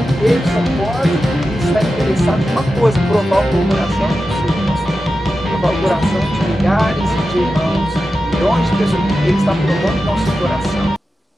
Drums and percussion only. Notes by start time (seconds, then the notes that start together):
0.08 kick, ride, tambourine
0.27 snare, ride, tambourine
0.46 kick, ride, tambourine
0.57 tambourine
0.66 kick, ride, tambourine
0.76 tambourine
0.85 ride, tambourine
0.93 tambourine
1.03 snare, ride, tambourine
1.22 kick, ride, tambourine
1.32 tambourine
1.42 kick, ride, tambourine
1.52 tambourine
1.61 kick, ride, tambourine
1.80 snare, ride, tambourine
1.99 kick, ride, tambourine
2.10 tambourine
2.18 kick, snare, tambourine
2.29 tambourine
2.39 snare
2.48 tambourine
2.57 tambourine
2.67 tambourine
2.75 high tom, tambourine
2.85 tambourine
2.95 kick, mid tom, tambourine
3.05 tambourine
3.13 tambourine
3.33 floor tom, tambourine
3.43 tambourine
3.51 floor tom, tambourine
3.61 tambourine
3.70 kick, snare, floor tom, crash
3.90 floor tom
4.09 snare, floor tom
4.29 floor tom
4.48 kick, snare, floor tom
4.68 kick, floor tom
4.87 snare, floor tom
5.06 kick, floor tom
5.26 kick, snare, floor tom
5.45 floor tom
5.63 snare, floor tom
5.83 floor tom
6.02 kick, snare, floor tom
6.22 kick, floor tom
6.40 snare, floor tom
6.60 kick, floor tom
6.79 kick, snare, floor tom
6.98 floor tom
7.17 snare, floor tom
7.37 floor tom
7.55 kick, snare, floor tom
7.75 kick, floor tom
7.95 snare, floor tom
8.13 kick, floor tom
8.32 kick, snare, floor tom
8.52 floor tom
8.72 snare, floor tom
8.90 kick, floor tom
9.09 kick, snare, floor tom
9.29 kick, floor tom
9.50 snare
9.69 snare
9.87 kick, snare, floor tom
10.07 floor tom
10.25 snare, floor tom, tambourine
10.46 floor tom
10.64 kick, snare, floor tom
10.84 kick, floor tom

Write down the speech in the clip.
ele só pode estar interessado numa coisa, provar o meu coração e do Senhor, pastor. Provar o coração Verdade. de milhares de irmãos, milhões de pessoas. Ele está provando o nosso coração.